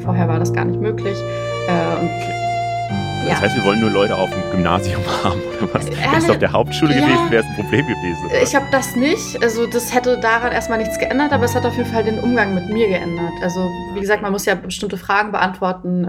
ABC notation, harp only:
X:1
M:3/4
L:1/8
Q:1/4=64
K:Gphr
V:1 name="Harp"
[B,,,B,,B,F] B, G B G B, | [G,,,G,,] B, F =A F B, | D,, D ^F =B F D | =B,,, D =E =A E D |
[G,,,G,,] B, F =A F B, |]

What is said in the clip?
Vorher war das gar nicht möglich. Äh, und okay. Ja. Das heißt, wir wollen nur Leute auf dem Gymnasium haben oder was? Äh, Wenn es auf der Hauptschule ja, gewesen wäre, es ein Problem gewesen. Oder? Ich habe das nicht. Also das hätte daran erstmal nichts geändert, aber es hat auf jeden Fall den Umgang mit mir geändert. Also wie gesagt, man muss ja bestimmte Fragen beantworten.